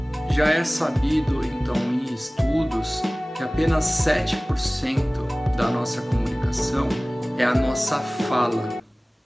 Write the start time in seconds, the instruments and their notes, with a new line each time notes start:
Already playing: fingered electric bass B1, string section D3 B3 A4
0.13 flute F#5, closed hi-hat, high woodblock, maracas
0.30 kick
0.45 snare, closed hi-hat, maracas
0.78 closed hi-hat, maracas
0.96 fingered electric bass A1, kick, closed hi-hat
1.10 closed hi-hat, maracas
1.27 kick
1.42 closed hi-hat, maracas
1.60 fingered electric bass B1
1.74 snare, closed hi-hat, maracas
2.06 closed hi-hat, maracas
2.38 fingered electric bass A1, string section E3 A3 F#4, flute E5, kick, closed hi-hat, maracas
2.70 flute F#5, closed hi-hat, high woodblock, maracas
3.02 snare, closed hi-hat, maracas
3.35 flute F#5, closed hi-hat, high woodblock, maracas
3.54 fingered electric bass A1
3.68 kick, closed hi-hat, maracas
3.86 snare
3.99 kick, closed hi-hat, high woodblock, maracas
4.18 fingered electric bass A1, closed hi-hat
4.32 snare, closed hi-hat, maracas
4.49 kick
4.64 fingered electric bass F#1, closed hi-hat, maracas
4.96 fingered electric bass B1, upright piano B2 F#3 D4 A4, string section D3 B3 A4, kick, closed hi-hat, maracas
5.29 flute F#5, closed hi-hat, high woodblock, maracas
5.46 kick
5.60 upright piano B2 F#3 D4 A4, snare, closed hi-hat, maracas
5.93 closed hi-hat, maracas
6.12 fingered electric bass A1, kick, closed hi-hat
6.26 closed hi-hat, maracas
6.43 kick
6.57 upright piano B2 F#3 D4 A4, closed hi-hat, maracas
6.76 fingered electric bass B1
6.89 upright piano B2 F#3 D4 A4, snare, closed hi-hat, maracas
7.21 upright piano B2 F#3 D4 A4, closed hi-hat, maracas
7.54 upright piano A2 F#3 E4 G#4, string section E3 A3 F#4, flute E5, kick, closed hi-hat, maracas
7.87 flute F#5, closed hi-hat, high woodblock, maracas
8.19 upright piano A2 F#3 E4 G#4, snare, closed hi-hat, maracas
8.51 flute F#5, closed hi-hat, maracas
8.70 closed hi-hat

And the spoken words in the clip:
já é sabido então em estudos que apenas 7% da nossa comunicação é a nossa fala.